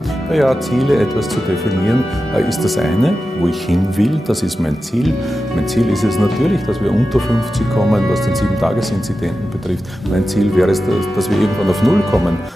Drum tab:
CC |------|------|x-----|------|
HH |xxxxxx|------|-xxxxx|xxxxxx|
SD |---o--|------|---o--|---o--|
BD |o----o|------|o----o|o-o---|

CC |------|
HH |xxxxxx|
SD |---o--|
BD |o----o|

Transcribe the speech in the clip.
Naja, Ziele etwas zu definieren, äh, ist das eine, wo ich hin will, das ist mein Ziel. Mein Ziel ist es natürlich, dass wir unter 50 kommen, was den Sieben-Tages-Inzidenten betrifft. Mein Ziel wäre es, dass wir irgendwann auf Null kommen.